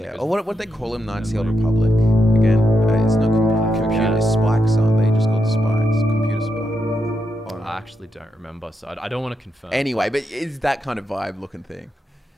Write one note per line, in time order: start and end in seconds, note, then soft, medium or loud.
0.47 8.86 A1 medium
0.47 8.86 A2 medium
0.47 4.63 A3 medium
1.79 4.62 C#5 medium
1.84 4.62 E4 medium
4.60 8.76 A2 medium
4.60 8.78 D4 medium
4.60 8.77 D5 medium
6.29 8.78 A#4 medium
6.29 8.77 D5 medium
6.51 8.77 F4 medium